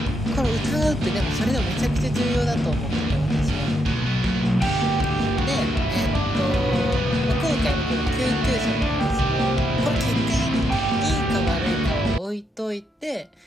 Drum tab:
CC |----------------|----------------|----------------|x---------------|
RD |----------------|----------------|----------------|----x---x---x---|
HH |o---o---o---o---|o---o---o---o---|o---o-----------|----------------|
SD |--o---o---o---o-|--o---o---o---o-|--o---o-o---o-o-|--o---o---o---o-|
BD |o--oo---o---o---|o--oo---o---o---|o--oo---o---o---|o---o---o---o--o|

CC |----------------|----------------|----------------|x---------------|
RD |x---x---x---x---|x---x---x---x---|x---x---x---x---|----x---x---x---|
HH |----------------|----------------|----------------|----------------|
SD |--o---o---o---o-|--o---o---o---o-|--o---o---o---o-|--o---o---o---o-|
BD |o---o---o---o--o|o---o---o---o--o|o---o---o---o--o|o---o---o---o--o|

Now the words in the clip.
この疑うってでもそれでもめちゃくちゃ重要だと思ってて、私は。で、えー、っと、まあ、今回のこの救急車の話も、この結果がね、いいか悪いかは置いといて、